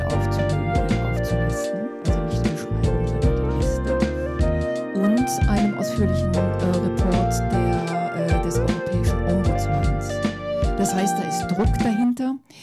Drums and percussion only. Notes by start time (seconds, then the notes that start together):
0.10 closed hi-hat
0.37 snare
0.49 closed hi-hat
0.75 kick, closed hi-hat
0.89 snare, closed hi-hat
1.30 closed hi-hat
1.50 closed hi-hat
1.64 closed hi-hat
2.05 kick, closed hi-hat
2.31 closed hi-hat
2.44 snare, closed hi-hat
2.83 kick, closed hi-hat
3.07 closed hi-hat
3.22 kick, closed hi-hat
3.49 snare
3.60 kick, closed hi-hat
3.87 closed hi-hat
4.00 snare, closed hi-hat
4.39 kick, closed hi-hat
4.61 closed hi-hat
4.76 closed hi-hat
5.17 closed hi-hat
5.41 kick, closed hi-hat
5.56 snare, closed hi-hat
5.96 closed hi-hat
6.19 closed hi-hat
6.34 closed hi-hat
6.59 snare, closed hi-hat
6.73 closed hi-hat
6.99 kick, closed hi-hat
7.12 snare, closed hi-hat
7.35 closed hi-hat
7.52 closed hi-hat
7.73 closed hi-hat
7.77 snare
7.87 closed hi-hat
8.28 kick, closed hi-hat
8.55 closed hi-hat
8.68 snare, closed hi-hat
8.92 closed hi-hat
9.06 kick, closed hi-hat
9.29 closed hi-hat
9.45 kick, closed hi-hat
9.72 snare
9.83 kick, closed hi-hat
10.09 closed hi-hat
10.23 snare, closed hi-hat
10.62 kick, closed hi-hat
10.84 closed hi-hat
10.98 closed hi-hat
11.40 closed hi-hat
11.64 kick, closed hi-hat
11.79 snare, closed hi-hat